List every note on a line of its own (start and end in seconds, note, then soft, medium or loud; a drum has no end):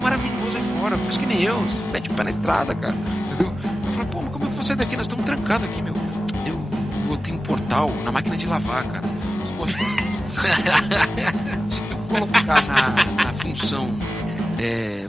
0.00 0.11 B1 medium
0.00 0.17 E2 medium
0.00 0.16 B2 loud
0.00 0.17 E3 medium
0.17 0.30 B1 medium
0.17 0.36 B2 loud
0.17 0.37 F#3 medium
0.17 0.37 B3 loud
0.17 kick loud
0.17 snare medium
0.37 0.49 B1 medium
0.37 0.55 B2 medium
0.37 0.56 F#3 medium
0.37 0.56 B3 medium
0.56 0.81 B1 medium
0.56 0.75 B2 medium
0.56 0.76 F#3 medium
0.56 0.76 B3 medium
0.56 snare medium
0.76 0.94 B2 medium
0.76 0.94 F#3 medium
0.76 0.95 B3 loud
0.94 1.07 B1 medium
0.94 1.13 B2 medium
0.94 1.14 F#3 medium
0.94 1.14 B3 medium
0.94 kick loud
0.94 snare medium
1.13 1.26 B1 medium
1.13 1.32 B2 loud
1.13 1.32 F#3 loud
1.13 1.33 B3 loud
1.13 snare medium
1.33 1.45 B1 medium
1.33 1.50 B2 medium
1.33 1.51 F#3 medium
1.33 1.51 B3 medium
1.33 snare loud
1.51 1.64 G#1 medium
1.51 1.70 B2 medium
1.51 1.70 F#3 medium
1.51 1.70 B3 medium
1.51 snare medium
1.71 1.96 A1 medium
1.71 1.88 A2 medium
1.71 1.89 E3 medium
1.71 1.90 A3 medium
1.71 kick loud
1.71 crash loud
1.89 2.07 A2 medium
1.89 2.08 E3 medium
1.89 kick medium
2.09 2.22 E1 medium
2.09 2.27 A2 medium
2.09 2.27 E3 medium
2.09 snare loud
2.09 open hi-hat medium
2.28 2.41 A1 medium
2.28 2.46 A2 medium
2.28 2.46 E3 medium
2.28 kick medium
2.47 2.61 A1 medium
2.47 2.65 A2 medium
2.47 2.66 E3 medium
2.47 2.66 A3 medium
2.47 kick loud
2.47 open hi-hat medium
2.66 2.80 A1 medium
2.66 2.85 A2 medium
2.66 2.85 E3 medium
2.66 kick medium
2.86 2.99 E1 medium
2.86 3.04 A2 medium
2.86 3.04 E3 medium
2.86 snare loud
2.86 open hi-hat medium
3.06 3.19 F#1 medium
3.06 3.23 F#2 medium
3.06 3.24 C#3 loud
3.06 3.24 F#3 medium
3.06 kick medium
3.25 3.38 F#1 medium
3.25 3.43 F#2 medium
3.25 3.44 C#3 loud
3.25 3.44 F#3 medium
3.25 open hi-hat medium
3.45 3.57 F#1 medium
3.45 3.62 F#2 medium
3.45 3.62 C#3 medium
3.45 kick medium
3.64 3.77 F#1 medium
3.64 3.82 F#2 medium
3.64 3.82 C#3 medium
3.64 snare loud
3.64 open hi-hat medium
3.83 3.96 F#1 medium
3.83 4.01 F#2 medium
3.83 4.01 C#3 medium
3.83 4.02 F#3 loud
3.83 kick medium
4.02 4.15 F#1 medium
4.02 4.20 F#2 medium
4.02 4.20 C#3 medium
4.02 kick loud
4.02 open hi-hat medium
4.21 4.34 F#1 medium
4.21 4.39 F#2 medium
4.21 4.39 C#3 medium
4.21 kick medium
4.40 4.53 F#1 medium
4.40 4.58 F#2 medium
4.40 4.59 C#3 medium
4.40 snare loud
4.40 open hi-hat medium
4.59 4.73 F#1 medium
4.59 4.77 F#2 medium
4.59 4.78 C#3 medium
4.78 5.05 A1 medium
4.78 4.97 A2 medium
4.78 4.98 E3 medium
4.78 4.98 A3 medium
4.78 kick loud
4.78 open hi-hat medium
4.98 5.16 A2 medium
4.98 5.16 E3 medium
4.98 kick medium
5.18 5.31 E1 medium
5.18 5.36 A2 medium
5.18 5.36 E3 medium
5.18 snare loud
5.18 open hi-hat medium
5.37 5.50 A1 medium
5.37 5.55 A2 medium
5.37 5.55 E3 medium
5.37 kick medium
5.57 5.69 A1 medium
5.57 5.75 A2 medium
5.57 5.75 E3 medium
5.57 5.76 A3 loud
5.57 kick loud
5.57 open hi-hat medium
5.76 5.88 A1 medium
5.76 5.94 A2 medium
5.76 5.94 E3 medium
5.76 kick medium
5.95 6.08 D2 medium
5.95 6.12 A2 medium
5.95 6.13 E3 medium
5.95 snare loud
5.95 open hi-hat medium
6.14 6.27 A1 medium
6.14 6.32 A2 medium
6.14 6.32 E3 medium
6.34 6.46 G1 medium
6.34 6.52 G2 medium
6.34 6.52 D3 medium
6.34 6.53 G3 medium
6.34 kick loud
6.34 open hi-hat medium
6.53 6.65 G1 medium
6.53 6.70 G2 medium
6.53 6.71 D3 medium
6.53 kick medium
6.72 6.85 G1 medium
6.72 6.90 G2 medium
6.72 6.90 D3 medium
6.72 snare loud
6.72 open hi-hat medium
6.91 7.04 G1 medium
6.91 7.10 G2 medium
6.91 7.10 D3 medium
6.91 7.10 G3 medium
6.91 kick medium
7.11 7.23 G1 medium
7.11 7.28 G2 medium
7.11 7.29 D3 medium
7.11 kick loud
7.11 open hi-hat medium
7.29 7.42 G1 medium
7.29 7.47 G2 medium
7.29 7.47 D3 medium
7.29 kick medium
7.49 7.62 G1 medium
7.49 7.66 G2 medium
7.49 7.67 D3 medium
7.49 snare loud
7.49 open hi-hat medium
7.68 7.81 G1 medium
7.68 7.86 G2 medium
7.68 7.86 D3 medium
7.87 8.12 A1 medium
7.87 8.06 A2 medium
7.87 8.06 E3 medium
7.87 8.06 A3 medium
7.87 kick loud
7.87 open hi-hat medium
8.07 8.24 A2 medium
8.07 8.25 E3 medium
8.07 kick medium
8.25 8.39 E1 medium
8.25 8.44 A2 medium
8.25 8.44 E3 medium
8.25 snare loud
8.25 open hi-hat medium
8.46 8.58 A1 medium
8.46 8.63 A2 medium
8.46 8.63 E3 medium
8.46 kick medium
8.64 8.77 A1 medium
8.64 8.82 A2 medium
8.64 8.83 E3 medium
8.64 8.83 A3 loud
8.64 kick loud
8.64 open hi-hat medium
8.84 8.96 A1 medium
8.84 9.01 A2 medium
8.84 9.01 E3 medium
8.84 kick medium
9.03 9.15 F1 medium
9.03 9.20 A2 medium
9.03 9.21 E3 medium
9.03 snare loud
9.03 open hi-hat medium
9.21 9.35 F#1 medium
9.21 9.38 F#2 medium
9.21 9.39 C#3 medium
9.21 9.40 F#3 loud
9.21 kick medium
9.40 9.53 F#1 medium
9.40 9.59 F#2 medium
9.40 9.59 C#3 medium
9.40 9.59 F#3 medium
9.40 open hi-hat medium
9.60 9.73 F#1 medium
9.60 9.78 F#2 medium
9.60 9.78 C#3 medium
9.60 kick medium
9.79 9.92 F#1 medium
9.79 9.97 F#2 medium
9.79 9.97 C#3 medium
9.79 snare loud
9.79 open hi-hat medium
9.99 10.11 F#1 medium
9.99 10.17 F#2 medium
9.99 10.17 C#3 medium
9.99 10.17 F#3 medium
9.99 kick medium
10.18 10.31 F#1 medium
10.18 10.36 F#2 medium
10.18 10.36 C#3 medium
10.18 kick loud
10.18 open hi-hat medium
10.37 10.50 F#1 medium
10.37 10.55 F#2 medium
10.37 10.55 C#3 medium
10.37 kick medium
10.56 10.68 F#1 medium
10.56 10.74 F#2 medium
10.56 10.74 C#3 medium
10.56 snare loud
10.56 open hi-hat medium
10.75 10.87 F#1 medium
10.75 10.93 F#2 medium
10.75 10.93 C#3 medium
10.94 11.19 A1 medium
10.94 11.12 A2 medium
10.94 11.13 E3 loud
10.94 11.13 A3 medium
10.94 kick loud
10.94 open hi-hat medium
11.14 11.31 A2 medium
11.14 11.31 E3 medium
11.14 kick medium
11.32 11.45 E1 medium
11.32 11.50 A2 medium
11.32 11.50 E3 medium
11.32 snare loud
11.32 open hi-hat medium
11.52 11.65 A1 medium
11.52 11.70 A2 medium
11.52 11.70 E3 medium
11.52 kick medium
11.71 11.84 A1 medium
11.71 11.89 A2 medium
11.71 11.90 E3 medium
11.71 11.90 A3 medium
11.71 kick loud
11.71 open hi-hat medium
11.91 12.03 A1 medium
11.91 12.08 A2 medium
11.91 12.08 E3 medium
11.91 kick medium
12.09 12.22 D2 medium
12.09 12.27 A2 medium
12.09 12.27 E3 medium
12.09 snare loud
12.09 open hi-hat medium
12.28 12.41 A1 medium
12.28 12.46 A2 medium
12.28 12.47 E3 medium
12.48 12.60 G1 medium
12.48 12.66 G2 medium
12.48 12.66 D3 medium
12.48 12.66 G3 medium
12.48 kick loud
12.48 open hi-hat medium
12.67 12.80 G1 medium
12.67 12.85 G2 medium
12.67 12.85 D3 medium
12.67 kick medium
12.86 12.98 G1 medium
12.86 13.04 G2 medium
12.86 13.04 D3 medium
12.86 snare loud
12.86 open hi-hat medium
13.06 13.18 G1 medium
13.06 13.24 G2 medium
13.06 13.24 D3 loud
13.06 13.24 G3 loud
13.06 kick medium
13.25 13.37 G1 medium
13.25 13.42 G2 medium
13.25 13.43 D3 medium
13.25 kick loud
13.25 open hi-hat medium
13.44 13.56 G1 medium
13.44 13.61 G2 medium
13.44 13.61 D3 medium
13.44 kick medium
13.62 13.75 G1 medium
13.62 13.80 G2 medium
13.62 13.80 D3 medium
13.62 snare loud
13.62 open hi-hat medium
13.82 13.94 G1 medium
13.82 13.99 G2 medium
13.82 13.99 D3 medium
14.00 14.25 A1 medium
14.00 14.18 A2 medium
14.00 14.18 E3 medium
14.00 14.20 A3 medium
14.00 kick loud
14.00 open hi-hat medium
14.19 14.37 A2 medium
14.19 14.37 E3 medium
14.19 kick medium
14.38 14.51 E1 medium
14.38 14.56 A2 medium
14.38 14.57 E3 medium
14.38 snare loud
14.38 open hi-hat medium
14.57 14.64 A1 medium
14.57 14.64 A2 medium
14.57 14.64 E3 medium
14.57 kick medium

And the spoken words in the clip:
maravilhoso aí fora. Faz que nem eu, mete o pé na estrada, cara. Entendeu? Eu falo, pô, mas como é que você sai daqui? Nós estamos trancados aqui, meu. Eu botei um portal na máquina de lavar, cara. Se tu- se tu colocar na, na função é,